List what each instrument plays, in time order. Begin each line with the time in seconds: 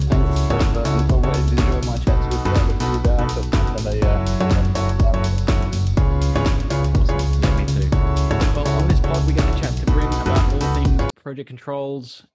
0.02 closed hi-hat, tambourine, shaker
0.11 fm bass C#2, grand piano C#3 E4 F#4 A4 C#5, kick, closed hi-hat, tambourine, shaker
0.26 tambourine
0.36 open hi-hat, tambourine, shaker
0.50 fm bass G#1, grand piano C#3 E4 F#4 A4 C#5, closed hi-hat, tambourine, shaker
0.60 kick, snare, closed hi-hat, tambourine, shaker
0.74 closed hi-hat, tambourine
0.85 fm bass C#2, grand piano C#3 E4 F#4 A4 C#5, open hi-hat, tambourine, shaker
0.99 closed hi-hat, tambourine, shaker
1.09 kick, closed hi-hat, tambourine, shaker
1.23 fm bass C#2, grand piano C#3 E4 F#4 A4 C#5, closed hi-hat, tambourine
1.34 open hi-hat, tambourine, shaker
1.48 closed hi-hat, tambourine, shaker
1.58 fm bass C#2, grand piano E4 F#4 A4 C#5, kick, snare, closed hi-hat, tambourine, shaker
1.72 closed hi-hat, tambourine, shaker
1.82 fm bass B1, open hi-hat, tambourine, shaker
1.97 closed hi-hat, tambourine, shaker
2.07 fm bass B1, grand piano B2 D#4 F#4 A4 B4, kick, closed hi-hat, tambourine, shaker
2.21 tambourine, shaker
2.31 open hi-hat, tambourine, shaker
2.45 fm bass F#1, grand piano B2 D#4 F#4 A4 B4, snare, closed hi-hat, tambourine, shaker
2.56 kick, snare, closed hi-hat, tambourine, shaker
2.70 closed hi-hat, tambourine
2.80 fm bass B1, grand piano B2 D#4 F#4 A4 B4, open hi-hat, tambourine, shaker
2.94 closed hi-hat, tambourine, shaker
3.05 kick, closed hi-hat, tambourine, shaker
3.19 fm bass B1, grand piano B2 D#4 F#4 A4 B4, closed hi-hat, tambourine
3.29 open hi-hat, tambourine, shaker
3.43 closed hi-hat, tambourine, shaker
3.53 fm bass F#1, grand piano B2 D#4 F#4 A4 B4, kick, snare, closed hi-hat, tambourine, shaker
3.67 closed hi-hat, tambourine, shaker
3.78 fm bass A1, open hi-hat, tambourine, shaker
3.92 closed hi-hat, tambourine, shaker
4.02 fm bass F#1, grand piano F#3 E4 F#4 A4 C#5, kick, closed hi-hat, tambourine, shaker
4.16 tambourine
4.27 open hi-hat, tambourine, shaker
4.40 fm bass F#2, grand piano F#3 E4 F#4 A4 C#5, closed hi-hat, tambourine, shaker
4.51 kick, snare, closed hi-hat, tambourine, shaker
4.65 closed hi-hat, tambourine
4.75 fm bass F#1, grand piano F#3 E4 F#4 A4 C#5, open hi-hat, tambourine, shaker
4.89 closed hi-hat, shaker
4.99 kick, closed hi-hat, tambourine, shaker
5.13 fm bass F#1, grand piano F#3 E4 F#4 A4 C#5, closed hi-hat, tambourine
5.24 open hi-hat, tambourine, shaker
5.38 closed hi-hat, tambourine, shaker
5.48 fm bass F#1, grand piano F#3 E4 F#4 A4 C#5, kick, snare, closed hi-hat, tambourine, shaker
5.62 closed hi-hat, tambourine, shaker
5.72 fm bass F#1, open hi-hat, tambourine, shaker
5.86 closed hi-hat, tambourine, shaker
5.97 fm bass C#2, grand piano C#3 F4 G#4 B4 C#5, kick, closed hi-hat, tambourine, shaker
6.11 tambourine
6.22 open hi-hat, tambourine, shaker
6.35 fm bass G#1, grand piano C#3 F4 G#4 B4 C#5, snare, closed hi-hat, tambourine, shaker
6.46 kick, snare, closed hi-hat, tambourine, shaker
6.60 closed hi-hat, tambourine
6.70 fm bass C#2, grand piano C#3 F4 G#4 B4 C#5, open hi-hat, tambourine, shaker
6.84 closed hi-hat, tambourine, shaker
6.95 kick, closed hi-hat, tambourine, shaker
7.09 fm bass C#2, grand piano C#3 F4 G#4 B4 C#5, closed hi-hat, tambourine
7.19 open hi-hat, tambourine, shaker
7.33 closed hi-hat, tambourine, shaker
7.43 fm bass C#2, grand piano C#3 F4 G#4 B4 C#5, kick, snare, closed hi-hat, tambourine, shaker
7.58 closed hi-hat, tambourine, shaker
7.68 fm bass C#2, open hi-hat, tambourine, shaker
7.82 closed hi-hat, tambourine, shaker
7.92 fm bass C#2, grand piano C#3 E4 F#4 A4 C#5, kick, closed hi-hat, tambourine, shaker
8.07 tambourine
8.16 open hi-hat, tambourine, shaker
8.31 fm bass G#1, grand piano C#3 E4 F#4 A4 C#5, closed hi-hat, tambourine, shaker
8.41 kick, snare, closed hi-hat, tambourine, shaker
8.55 closed hi-hat, tambourine
8.65 fm bass C#2, grand piano C#3 E4 F#4 A4 C#5, open hi-hat, tambourine, shaker
8.80 closed hi-hat, shaker
8.90 kick, closed hi-hat, tambourine, shaker
9.04 fm bass C#2, grand piano C#3 E4 F#4 A4 C#5, closed hi-hat, tambourine
9.14 open hi-hat, tambourine, shaker
9.28 closed hi-hat, tambourine, shaker
9.38 fm bass C#2, grand piano E4 F#4 A4 C#5, kick, snare, closed hi-hat, tambourine, shaker
9.53 closed hi-hat, tambourine, shaker
9.63 fm bass B1, open hi-hat, tambourine, shaker
9.77 closed hi-hat, tambourine, shaker
9.87 fm bass B1, grand piano B2 D#4 F#4 A4 B4, kick, closed hi-hat, tambourine, shaker
10.02 closed hi-hat, tambourine, shaker
10.12 open hi-hat, tambourine, shaker
10.25 fm bass F#1, grand piano B2 D#4 F#4 A4 B4, snare, closed hi-hat, tambourine, shaker
10.36 kick, snare, closed hi-hat, tambourine, shaker
10.50 closed hi-hat, tambourine
10.61 fm bass C#2, grand piano D#4 F#4 A4 B4, open hi-hat, tambourine, shaker
10.74 closed hi-hat, tambourine, shaker
10.85 kick, closed hi-hat, tambourine, shaker
10.99 fm bass G#1, grand piano C#3 F4 G#4 B4 C#5, closed hi-hat, tambourine